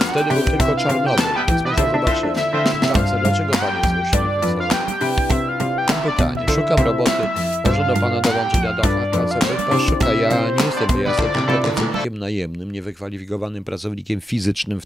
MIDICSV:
0, 0, Header, 1, 6, 480
1, 0, Start_track
1, 0, Tempo, 588235
1, 488, Time_signature, 4, 2, 24, 8
1, 9829, End_track
2, 0, Start_track
2, 0, Title_t, "Analog synth lead"
2, 0, Program_c, 0, 81
2, 16, Note_on_c, 0, 79, 118
2, 489, Note_off_c, 0, 79, 0
2, 494, Note_on_c, 0, 76, 106
2, 616, Note_off_c, 0, 76, 0
2, 630, Note_on_c, 0, 77, 98
2, 850, Note_off_c, 0, 77, 0
2, 869, Note_on_c, 0, 79, 115
2, 978, Note_on_c, 0, 81, 117
2, 990, Note_off_c, 0, 79, 0
2, 1109, Note_on_c, 0, 79, 106
2, 1122, Note_off_c, 0, 81, 0
2, 1343, Note_off_c, 0, 79, 0
2, 1348, Note_on_c, 0, 76, 114
2, 1898, Note_off_c, 0, 76, 0
2, 1937, Note_on_c, 0, 76, 110
2, 2417, Note_on_c, 0, 77, 113
2, 2430, Note_off_c, 0, 76, 0
2, 2893, Note_off_c, 0, 77, 0
2, 2899, Note_on_c, 0, 79, 116
2, 3379, Note_on_c, 0, 74, 110
2, 3392, Note_off_c, 0, 79, 0
2, 3748, Note_off_c, 0, 74, 0
2, 3755, Note_on_c, 0, 77, 96
2, 3860, Note_on_c, 0, 79, 110
2, 3872, Note_off_c, 0, 77, 0
2, 4341, Note_on_c, 0, 76, 101
2, 4354, Note_off_c, 0, 79, 0
2, 4475, Note_on_c, 0, 77, 92
2, 4487, Note_off_c, 0, 76, 0
2, 4716, Note_on_c, 0, 79, 111
2, 4728, Note_off_c, 0, 77, 0
2, 4824, Note_on_c, 0, 76, 99
2, 4837, Note_off_c, 0, 79, 0
2, 4951, Note_off_c, 0, 76, 0
2, 4959, Note_on_c, 0, 74, 89
2, 5063, Note_off_c, 0, 74, 0
2, 5196, Note_on_c, 0, 76, 94
2, 5742, Note_off_c, 0, 76, 0
2, 5781, Note_on_c, 0, 76, 95
2, 6222, Note_off_c, 0, 76, 0
2, 6261, Note_on_c, 0, 77, 112
2, 6702, Note_off_c, 0, 77, 0
2, 6739, Note_on_c, 0, 79, 114
2, 7082, Note_off_c, 0, 79, 0
2, 7082, Note_on_c, 0, 77, 114
2, 7219, Note_on_c, 0, 74, 93
2, 7231, Note_off_c, 0, 77, 0
2, 7596, Note_on_c, 0, 77, 85
2, 7608, Note_off_c, 0, 74, 0
2, 7695, Note_off_c, 0, 77, 0
2, 7701, Note_on_c, 0, 74, 96
2, 8142, Note_off_c, 0, 74, 0
2, 8181, Note_on_c, 0, 76, 95
2, 8398, Note_off_c, 0, 76, 0
2, 8423, Note_on_c, 0, 72, 91
2, 8997, Note_off_c, 0, 72, 0
2, 9039, Note_on_c, 0, 74, 92
2, 9824, Note_off_c, 0, 74, 0
2, 9829, End_track
3, 0, Start_track
3, 0, Title_t, "Analog polysynth"
3, 0, Program_c, 1, 90
3, 0, Note_on_c, 1, 62, 70
3, 0, Note_on_c, 1, 65, 64
3, 0, Note_on_c, 1, 69, 68
3, 0, Note_on_c, 1, 71, 77
3, 100, Note_off_c, 1, 62, 0
3, 102, Note_off_c, 1, 65, 0
3, 103, Note_off_c, 1, 69, 0
3, 104, Note_off_c, 1, 71, 0
3, 243, Note_on_c, 1, 62, 81
3, 246, Note_on_c, 1, 64, 79
3, 249, Note_on_c, 1, 67, 80
3, 251, Note_on_c, 1, 71, 92
3, 1019, Note_off_c, 1, 62, 0
3, 1021, Note_off_c, 1, 64, 0
3, 1022, Note_off_c, 1, 67, 0
3, 1024, Note_off_c, 1, 71, 0
3, 1445, Note_on_c, 1, 64, 77
3, 1448, Note_on_c, 1, 65, 75
3, 1450, Note_on_c, 1, 69, 78
3, 1453, Note_on_c, 1, 72, 93
3, 1560, Note_off_c, 1, 64, 0
3, 1562, Note_off_c, 1, 65, 0
3, 1564, Note_off_c, 1, 69, 0
3, 1567, Note_off_c, 1, 72, 0
3, 1684, Note_on_c, 1, 64, 69
3, 1687, Note_on_c, 1, 65, 62
3, 1688, Note_on_c, 1, 69, 63
3, 1691, Note_on_c, 1, 72, 80
3, 2021, Note_off_c, 1, 64, 0
3, 2023, Note_off_c, 1, 65, 0
3, 2023, Note_off_c, 1, 69, 0
3, 2025, Note_off_c, 1, 72, 0
3, 2405, Note_on_c, 1, 62, 80
3, 2406, Note_on_c, 1, 65, 69
3, 2409, Note_on_c, 1, 69, 74
3, 2411, Note_on_c, 1, 72, 87
3, 2845, Note_off_c, 1, 62, 0
3, 2846, Note_off_c, 1, 65, 0
3, 2848, Note_off_c, 1, 69, 0
3, 2848, Note_off_c, 1, 72, 0
3, 3365, Note_on_c, 1, 62, 81
3, 3367, Note_on_c, 1, 65, 68
3, 3367, Note_on_c, 1, 69, 74
3, 3370, Note_on_c, 1, 71, 84
3, 3479, Note_off_c, 1, 62, 0
3, 3481, Note_off_c, 1, 65, 0
3, 3482, Note_off_c, 1, 69, 0
3, 3485, Note_off_c, 1, 71, 0
3, 3607, Note_on_c, 1, 62, 69
3, 3608, Note_on_c, 1, 65, 65
3, 3611, Note_on_c, 1, 69, 62
3, 3613, Note_on_c, 1, 71, 77
3, 3943, Note_off_c, 1, 62, 0
3, 3943, Note_off_c, 1, 65, 0
3, 3945, Note_off_c, 1, 69, 0
3, 3946, Note_off_c, 1, 71, 0
3, 4086, Note_on_c, 1, 62, 86
3, 4089, Note_on_c, 1, 64, 71
3, 4090, Note_on_c, 1, 67, 76
3, 4093, Note_on_c, 1, 71, 88
3, 4861, Note_off_c, 1, 62, 0
3, 4862, Note_off_c, 1, 64, 0
3, 4863, Note_off_c, 1, 67, 0
3, 4864, Note_off_c, 1, 71, 0
3, 5286, Note_on_c, 1, 64, 81
3, 5288, Note_on_c, 1, 65, 75
3, 5291, Note_on_c, 1, 69, 75
3, 5294, Note_on_c, 1, 72, 90
3, 5400, Note_off_c, 1, 64, 0
3, 5403, Note_off_c, 1, 65, 0
3, 5405, Note_off_c, 1, 69, 0
3, 5408, Note_off_c, 1, 72, 0
3, 5529, Note_on_c, 1, 64, 72
3, 5530, Note_on_c, 1, 65, 63
3, 5532, Note_on_c, 1, 69, 66
3, 5535, Note_on_c, 1, 72, 77
3, 5864, Note_off_c, 1, 64, 0
3, 5864, Note_off_c, 1, 65, 0
3, 5865, Note_off_c, 1, 69, 0
3, 5866, Note_off_c, 1, 72, 0
3, 6247, Note_on_c, 1, 62, 85
3, 6248, Note_on_c, 1, 65, 77
3, 6250, Note_on_c, 1, 69, 73
3, 6252, Note_on_c, 1, 72, 95
3, 6686, Note_off_c, 1, 62, 0
3, 6687, Note_off_c, 1, 65, 0
3, 6688, Note_off_c, 1, 69, 0
3, 6689, Note_off_c, 1, 72, 0
3, 7206, Note_on_c, 1, 62, 76
3, 7208, Note_on_c, 1, 65, 73
3, 7210, Note_on_c, 1, 69, 76
3, 7212, Note_on_c, 1, 71, 91
3, 7320, Note_off_c, 1, 62, 0
3, 7322, Note_off_c, 1, 65, 0
3, 7324, Note_off_c, 1, 69, 0
3, 7327, Note_off_c, 1, 71, 0
3, 7448, Note_on_c, 1, 62, 73
3, 7451, Note_on_c, 1, 65, 65
3, 7453, Note_on_c, 1, 69, 66
3, 7455, Note_on_c, 1, 71, 71
3, 7783, Note_off_c, 1, 62, 0
3, 7785, Note_off_c, 1, 65, 0
3, 7786, Note_off_c, 1, 69, 0
3, 7787, Note_off_c, 1, 71, 0
3, 7928, Note_on_c, 1, 62, 85
3, 7930, Note_on_c, 1, 64, 81
3, 7932, Note_on_c, 1, 67, 76
3, 7933, Note_on_c, 1, 72, 92
3, 8702, Note_off_c, 1, 62, 0
3, 8703, Note_off_c, 1, 64, 0
3, 8704, Note_off_c, 1, 67, 0
3, 8705, Note_off_c, 1, 72, 0
3, 9125, Note_on_c, 1, 64, 83
3, 9127, Note_on_c, 1, 65, 73
3, 9130, Note_on_c, 1, 69, 77
3, 9130, Note_on_c, 1, 72, 93
3, 9239, Note_off_c, 1, 64, 0
3, 9241, Note_off_c, 1, 65, 0
3, 9244, Note_off_c, 1, 69, 0
3, 9245, Note_off_c, 1, 72, 0
3, 9366, Note_on_c, 1, 64, 74
3, 9368, Note_on_c, 1, 65, 66
3, 9371, Note_on_c, 1, 69, 69
3, 9373, Note_on_c, 1, 71, 74
3, 9702, Note_off_c, 1, 64, 0
3, 9703, Note_off_c, 1, 65, 0
3, 9705, Note_off_c, 1, 69, 0
3, 9706, Note_off_c, 1, 71, 0
3, 9829, End_track
4, 0, Start_track
4, 0, Title_t, "Horn section"
4, 0, Program_c, 2, 61
4, 1102, Note_on_c, 2, 55, 102
4, 1102, Note_on_c, 2, 64, 104
4, 1103, Note_on_c, 2, 59, 103
4, 1103, Note_on_c, 2, 71, 112
4, 1170, Note_off_c, 2, 55, 0
4, 1170, Note_off_c, 2, 59, 0
4, 1170, Note_off_c, 2, 64, 0
4, 1170, Note_off_c, 2, 71, 0
4, 1342, Note_on_c, 2, 59, 95
4, 1342, Note_on_c, 2, 64, 83
4, 1342, Note_on_c, 2, 71, 103
4, 1343, Note_on_c, 2, 55, 81
4, 1432, Note_off_c, 2, 59, 0
4, 1432, Note_off_c, 2, 64, 0
4, 1432, Note_off_c, 2, 71, 0
4, 1433, Note_off_c, 2, 55, 0
4, 1689, Note_on_c, 2, 60, 95
4, 1689, Note_on_c, 2, 65, 100
4, 1689, Note_on_c, 2, 72, 103
4, 1690, Note_on_c, 2, 57, 100
4, 1774, Note_off_c, 2, 60, 0
4, 1774, Note_off_c, 2, 65, 0
4, 1774, Note_off_c, 2, 72, 0
4, 1775, Note_off_c, 2, 57, 0
4, 2062, Note_on_c, 2, 65, 99
4, 2063, Note_on_c, 2, 57, 99
4, 2063, Note_on_c, 2, 60, 102
4, 2063, Note_on_c, 2, 72, 111
4, 2215, Note_off_c, 2, 65, 0
4, 2216, Note_off_c, 2, 57, 0
4, 2216, Note_off_c, 2, 60, 0
4, 2216, Note_off_c, 2, 72, 0
4, 8781, Note_on_c, 2, 67, 102
4, 8782, Note_on_c, 2, 59, 93
4, 8783, Note_on_c, 2, 62, 98
4, 8783, Note_on_c, 2, 74, 107
4, 8849, Note_off_c, 2, 59, 0
4, 8849, Note_off_c, 2, 67, 0
4, 8850, Note_off_c, 2, 62, 0
4, 8850, Note_off_c, 2, 74, 0
4, 9021, Note_on_c, 2, 55, 86
4, 9021, Note_on_c, 2, 59, 93
4, 9021, Note_on_c, 2, 64, 81
4, 9021, Note_on_c, 2, 71, 101
4, 9111, Note_off_c, 2, 55, 0
4, 9111, Note_off_c, 2, 59, 0
4, 9111, Note_off_c, 2, 64, 0
4, 9111, Note_off_c, 2, 71, 0
4, 9364, Note_on_c, 2, 53, 104
4, 9364, Note_on_c, 2, 64, 99
4, 9365, Note_on_c, 2, 57, 106
4, 9365, Note_on_c, 2, 69, 115
4, 9451, Note_off_c, 2, 53, 0
4, 9451, Note_off_c, 2, 64, 0
4, 9452, Note_off_c, 2, 57, 0
4, 9452, Note_off_c, 2, 69, 0
4, 9738, Note_on_c, 2, 64, 100
4, 9740, Note_on_c, 2, 53, 99
4, 9740, Note_on_c, 2, 57, 105
4, 9740, Note_on_c, 2, 69, 114
4, 9829, Note_off_c, 2, 53, 0
4, 9829, Note_off_c, 2, 57, 0
4, 9829, Note_off_c, 2, 64, 0
4, 9829, Note_off_c, 2, 69, 0
4, 9829, End_track
5, 0, Start_track
5, 0, Title_t, "Cello"
5, 0, Program_c, 3, 42
5, 247, Note_on_c, 3, 48, 97
5, 428, Note_off_c, 3, 48, 0
5, 489, Note_on_c, 3, 48, 116
5, 669, Note_off_c, 3, 48, 0
5, 731, Note_on_c, 3, 48, 102
5, 1011, Note_off_c, 3, 48, 0
5, 1210, Note_on_c, 3, 52, 101
5, 1389, Note_off_c, 3, 52, 0
5, 1450, Note_on_c, 3, 50, 81
5, 1550, Note_off_c, 3, 50, 0
5, 1585, Note_on_c, 3, 62, 107
5, 1664, Note_off_c, 3, 62, 0
5, 1825, Note_on_c, 3, 62, 96
5, 1903, Note_off_c, 3, 62, 0
5, 1931, Note_on_c, 3, 50, 80
5, 2031, Note_off_c, 3, 50, 0
5, 2066, Note_on_c, 3, 50, 85
5, 2144, Note_off_c, 3, 50, 0
5, 2308, Note_on_c, 3, 48, 98
5, 2385, Note_off_c, 3, 48, 0
5, 2409, Note_on_c, 3, 43, 117
5, 2589, Note_off_c, 3, 43, 0
5, 2650, Note_on_c, 3, 43, 104
5, 2930, Note_off_c, 3, 43, 0
5, 3130, Note_on_c, 3, 41, 107
5, 3309, Note_off_c, 3, 41, 0
5, 3370, Note_on_c, 3, 43, 95
5, 3607, Note_off_c, 3, 43, 0
5, 3611, Note_on_c, 3, 41, 100
5, 3790, Note_off_c, 3, 41, 0
5, 4092, Note_on_c, 3, 48, 86
5, 4271, Note_off_c, 3, 48, 0
5, 4329, Note_on_c, 3, 48, 96
5, 4509, Note_off_c, 3, 48, 0
5, 4570, Note_on_c, 3, 48, 92
5, 4850, Note_off_c, 3, 48, 0
5, 5048, Note_on_c, 3, 47, 98
5, 5228, Note_off_c, 3, 47, 0
5, 5288, Note_on_c, 3, 50, 98
5, 5468, Note_off_c, 3, 50, 0
5, 5528, Note_on_c, 3, 48, 106
5, 5708, Note_off_c, 3, 48, 0
5, 6007, Note_on_c, 3, 41, 80
5, 6188, Note_off_c, 3, 41, 0
5, 6249, Note_on_c, 3, 43, 114
5, 6429, Note_off_c, 3, 43, 0
5, 6488, Note_on_c, 3, 43, 97
5, 6769, Note_off_c, 3, 43, 0
5, 6970, Note_on_c, 3, 41, 97
5, 7149, Note_off_c, 3, 41, 0
5, 7210, Note_on_c, 3, 43, 96
5, 7390, Note_off_c, 3, 43, 0
5, 7447, Note_on_c, 3, 41, 98
5, 7627, Note_off_c, 3, 41, 0
5, 7928, Note_on_c, 3, 48, 97
5, 8108, Note_off_c, 3, 48, 0
5, 8167, Note_on_c, 3, 48, 107
5, 8348, Note_off_c, 3, 48, 0
5, 8407, Note_on_c, 3, 48, 89
5, 8688, Note_off_c, 3, 48, 0
5, 8888, Note_on_c, 3, 47, 96
5, 9068, Note_off_c, 3, 47, 0
5, 9129, Note_on_c, 3, 50, 92
5, 9230, Note_off_c, 3, 50, 0
5, 9263, Note_on_c, 3, 48, 101
5, 9342, Note_off_c, 3, 48, 0
5, 9367, Note_on_c, 3, 48, 101
5, 9468, Note_off_c, 3, 48, 0
5, 9502, Note_on_c, 3, 50, 92
5, 9582, Note_off_c, 3, 50, 0
5, 9607, Note_on_c, 3, 45, 89
5, 9708, Note_off_c, 3, 45, 0
5, 9829, End_track
6, 0, Start_track
6, 0, Title_t, "Drums"
6, 4, Note_on_c, 9, 39, 87
6, 7, Note_on_c, 9, 38, 101
6, 7, Note_on_c, 9, 42, 103
6, 86, Note_off_c, 9, 39, 0
6, 89, Note_off_c, 9, 38, 0
6, 89, Note_off_c, 9, 42, 0
6, 144, Note_on_c, 9, 42, 54
6, 226, Note_off_c, 9, 42, 0
6, 247, Note_on_c, 9, 46, 89
6, 329, Note_off_c, 9, 46, 0
6, 381, Note_on_c, 9, 42, 52
6, 384, Note_on_c, 9, 36, 99
6, 463, Note_off_c, 9, 42, 0
6, 466, Note_off_c, 9, 36, 0
6, 488, Note_on_c, 9, 36, 109
6, 488, Note_on_c, 9, 42, 88
6, 570, Note_off_c, 9, 36, 0
6, 570, Note_off_c, 9, 42, 0
6, 731, Note_on_c, 9, 42, 67
6, 812, Note_off_c, 9, 42, 0
6, 965, Note_on_c, 9, 39, 109
6, 968, Note_on_c, 9, 38, 127
6, 969, Note_on_c, 9, 42, 100
6, 1047, Note_off_c, 9, 39, 0
6, 1050, Note_off_c, 9, 38, 0
6, 1051, Note_off_c, 9, 42, 0
6, 1207, Note_on_c, 9, 42, 88
6, 1209, Note_on_c, 9, 36, 98
6, 1288, Note_off_c, 9, 42, 0
6, 1291, Note_off_c, 9, 36, 0
6, 1448, Note_on_c, 9, 42, 116
6, 1449, Note_on_c, 9, 36, 109
6, 1530, Note_off_c, 9, 42, 0
6, 1531, Note_off_c, 9, 36, 0
6, 1688, Note_on_c, 9, 36, 101
6, 1690, Note_on_c, 9, 42, 82
6, 1770, Note_off_c, 9, 36, 0
6, 1772, Note_off_c, 9, 42, 0
6, 1928, Note_on_c, 9, 38, 57
6, 2010, Note_off_c, 9, 38, 0
6, 2168, Note_on_c, 9, 38, 109
6, 2249, Note_off_c, 9, 38, 0
6, 2302, Note_on_c, 9, 38, 93
6, 2383, Note_off_c, 9, 38, 0
6, 2400, Note_on_c, 9, 62, 56
6, 2407, Note_on_c, 9, 42, 91
6, 2408, Note_on_c, 9, 36, 123
6, 2482, Note_off_c, 9, 62, 0
6, 2489, Note_off_c, 9, 42, 0
6, 2490, Note_off_c, 9, 36, 0
6, 2651, Note_on_c, 9, 42, 70
6, 2654, Note_on_c, 9, 62, 59
6, 2732, Note_off_c, 9, 42, 0
6, 2735, Note_off_c, 9, 62, 0
6, 2885, Note_on_c, 9, 39, 115
6, 2888, Note_on_c, 9, 38, 127
6, 2890, Note_on_c, 9, 42, 96
6, 2894, Note_on_c, 9, 63, 73
6, 2967, Note_off_c, 9, 39, 0
6, 2970, Note_off_c, 9, 38, 0
6, 2971, Note_off_c, 9, 42, 0
6, 2976, Note_off_c, 9, 63, 0
6, 3127, Note_on_c, 9, 42, 78
6, 3129, Note_on_c, 9, 36, 93
6, 3130, Note_on_c, 9, 62, 55
6, 3209, Note_off_c, 9, 42, 0
6, 3211, Note_off_c, 9, 36, 0
6, 3212, Note_off_c, 9, 62, 0
6, 3368, Note_on_c, 9, 42, 114
6, 3370, Note_on_c, 9, 36, 113
6, 3450, Note_off_c, 9, 42, 0
6, 3452, Note_off_c, 9, 36, 0
6, 3611, Note_on_c, 9, 42, 83
6, 3619, Note_on_c, 9, 62, 43
6, 3693, Note_off_c, 9, 42, 0
6, 3701, Note_off_c, 9, 62, 0
6, 3843, Note_on_c, 9, 39, 90
6, 3846, Note_on_c, 9, 38, 104
6, 3846, Note_on_c, 9, 42, 107
6, 3849, Note_on_c, 9, 63, 84
6, 3925, Note_off_c, 9, 39, 0
6, 3928, Note_off_c, 9, 38, 0
6, 3928, Note_off_c, 9, 42, 0
6, 3931, Note_off_c, 9, 63, 0
6, 3982, Note_on_c, 9, 63, 71
6, 3985, Note_on_c, 9, 42, 59
6, 4063, Note_off_c, 9, 63, 0
6, 4066, Note_off_c, 9, 42, 0
6, 4086, Note_on_c, 9, 46, 84
6, 4167, Note_off_c, 9, 46, 0
6, 4224, Note_on_c, 9, 36, 94
6, 4306, Note_off_c, 9, 36, 0
6, 4321, Note_on_c, 9, 62, 63
6, 4328, Note_on_c, 9, 36, 109
6, 4328, Note_on_c, 9, 42, 86
6, 4402, Note_off_c, 9, 62, 0
6, 4410, Note_off_c, 9, 36, 0
6, 4410, Note_off_c, 9, 42, 0
6, 4569, Note_on_c, 9, 42, 71
6, 4572, Note_on_c, 9, 62, 58
6, 4650, Note_off_c, 9, 42, 0
6, 4654, Note_off_c, 9, 62, 0
6, 4804, Note_on_c, 9, 39, 112
6, 4807, Note_on_c, 9, 38, 127
6, 4808, Note_on_c, 9, 42, 102
6, 4813, Note_on_c, 9, 63, 75
6, 4885, Note_off_c, 9, 39, 0
6, 4888, Note_off_c, 9, 38, 0
6, 4889, Note_off_c, 9, 42, 0
6, 4894, Note_off_c, 9, 63, 0
6, 5047, Note_on_c, 9, 42, 79
6, 5048, Note_on_c, 9, 36, 102
6, 5048, Note_on_c, 9, 62, 59
6, 5128, Note_off_c, 9, 42, 0
6, 5130, Note_off_c, 9, 36, 0
6, 5130, Note_off_c, 9, 62, 0
6, 5182, Note_on_c, 9, 64, 69
6, 5264, Note_off_c, 9, 64, 0
6, 5287, Note_on_c, 9, 42, 119
6, 5289, Note_on_c, 9, 36, 105
6, 5369, Note_off_c, 9, 42, 0
6, 5370, Note_off_c, 9, 36, 0
6, 5528, Note_on_c, 9, 36, 99
6, 5530, Note_on_c, 9, 42, 84
6, 5610, Note_off_c, 9, 36, 0
6, 5611, Note_off_c, 9, 42, 0
6, 5765, Note_on_c, 9, 39, 86
6, 5767, Note_on_c, 9, 42, 104
6, 5767, Note_on_c, 9, 63, 82
6, 5768, Note_on_c, 9, 38, 115
6, 5846, Note_off_c, 9, 39, 0
6, 5849, Note_off_c, 9, 38, 0
6, 5849, Note_off_c, 9, 42, 0
6, 5849, Note_off_c, 9, 63, 0
6, 5901, Note_on_c, 9, 63, 69
6, 5983, Note_off_c, 9, 63, 0
6, 6008, Note_on_c, 9, 46, 93
6, 6089, Note_off_c, 9, 46, 0
6, 6142, Note_on_c, 9, 42, 58
6, 6223, Note_off_c, 9, 42, 0
6, 6242, Note_on_c, 9, 62, 66
6, 6248, Note_on_c, 9, 42, 88
6, 6249, Note_on_c, 9, 36, 113
6, 6323, Note_off_c, 9, 62, 0
6, 6330, Note_off_c, 9, 36, 0
6, 6330, Note_off_c, 9, 42, 0
6, 6491, Note_on_c, 9, 42, 72
6, 6493, Note_on_c, 9, 62, 59
6, 6573, Note_off_c, 9, 42, 0
6, 6575, Note_off_c, 9, 62, 0
6, 6727, Note_on_c, 9, 39, 106
6, 6730, Note_on_c, 9, 38, 126
6, 6731, Note_on_c, 9, 42, 100
6, 6733, Note_on_c, 9, 63, 66
6, 6809, Note_off_c, 9, 39, 0
6, 6812, Note_off_c, 9, 38, 0
6, 6813, Note_off_c, 9, 42, 0
6, 6814, Note_off_c, 9, 63, 0
6, 6968, Note_on_c, 9, 42, 85
6, 6969, Note_on_c, 9, 36, 101
6, 6970, Note_on_c, 9, 62, 57
6, 7050, Note_off_c, 9, 42, 0
6, 7051, Note_off_c, 9, 36, 0
6, 7052, Note_off_c, 9, 62, 0
6, 7208, Note_on_c, 9, 42, 115
6, 7210, Note_on_c, 9, 36, 115
6, 7289, Note_off_c, 9, 42, 0
6, 7291, Note_off_c, 9, 36, 0
6, 7451, Note_on_c, 9, 42, 85
6, 7459, Note_on_c, 9, 62, 39
6, 7533, Note_off_c, 9, 42, 0
6, 7541, Note_off_c, 9, 62, 0
6, 7684, Note_on_c, 9, 39, 90
6, 7687, Note_on_c, 9, 38, 107
6, 7687, Note_on_c, 9, 42, 102
6, 7689, Note_on_c, 9, 63, 82
6, 7765, Note_off_c, 9, 39, 0
6, 7768, Note_off_c, 9, 38, 0
6, 7768, Note_off_c, 9, 42, 0
6, 7771, Note_off_c, 9, 63, 0
6, 7824, Note_on_c, 9, 42, 57
6, 7824, Note_on_c, 9, 63, 71
6, 7905, Note_off_c, 9, 42, 0
6, 7905, Note_off_c, 9, 63, 0
6, 7925, Note_on_c, 9, 46, 87
6, 8007, Note_off_c, 9, 46, 0
6, 8059, Note_on_c, 9, 42, 57
6, 8063, Note_on_c, 9, 36, 92
6, 8140, Note_off_c, 9, 42, 0
6, 8145, Note_off_c, 9, 36, 0
6, 8163, Note_on_c, 9, 62, 63
6, 8166, Note_on_c, 9, 42, 85
6, 8168, Note_on_c, 9, 36, 115
6, 8245, Note_off_c, 9, 62, 0
6, 8248, Note_off_c, 9, 42, 0
6, 8249, Note_off_c, 9, 36, 0
6, 8408, Note_on_c, 9, 42, 69
6, 8415, Note_on_c, 9, 62, 56
6, 8490, Note_off_c, 9, 42, 0
6, 8496, Note_off_c, 9, 62, 0
6, 8643, Note_on_c, 9, 39, 111
6, 8646, Note_on_c, 9, 38, 122
6, 8647, Note_on_c, 9, 42, 98
6, 8656, Note_on_c, 9, 63, 71
6, 8725, Note_off_c, 9, 39, 0
6, 8728, Note_off_c, 9, 38, 0
6, 8729, Note_off_c, 9, 42, 0
6, 8737, Note_off_c, 9, 63, 0
6, 8885, Note_on_c, 9, 42, 78
6, 8888, Note_on_c, 9, 36, 97
6, 8892, Note_on_c, 9, 62, 55
6, 8967, Note_off_c, 9, 42, 0
6, 8970, Note_off_c, 9, 36, 0
6, 8974, Note_off_c, 9, 62, 0
6, 9026, Note_on_c, 9, 64, 69
6, 9107, Note_off_c, 9, 64, 0
6, 9127, Note_on_c, 9, 39, 63
6, 9129, Note_on_c, 9, 36, 118
6, 9209, Note_off_c, 9, 39, 0
6, 9211, Note_off_c, 9, 36, 0
6, 9262, Note_on_c, 9, 39, 55
6, 9344, Note_off_c, 9, 39, 0
6, 9382, Note_on_c, 9, 62, 37
6, 9463, Note_off_c, 9, 62, 0
6, 9504, Note_on_c, 9, 39, 68
6, 9585, Note_off_c, 9, 39, 0
6, 9609, Note_on_c, 9, 63, 75
6, 9610, Note_on_c, 9, 39, 87
6, 9691, Note_off_c, 9, 39, 0
6, 9691, Note_off_c, 9, 63, 0
6, 9744, Note_on_c, 9, 63, 73
6, 9825, Note_off_c, 9, 63, 0
6, 9829, End_track
0, 0, End_of_file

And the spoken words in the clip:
Wtedy był tylko Czarnobyl, więc może zobaczymy. Kancer, dlaczego pan jest złośliwy, co? Mam pytanie. Szukam roboty. Można do pana dołączyć na dachach kancer. Jak pan szuka, ja nie jestem, ja jestem tylko pracownikiem najemnym, niewykwalifikowanym pracownikiem fizycznym w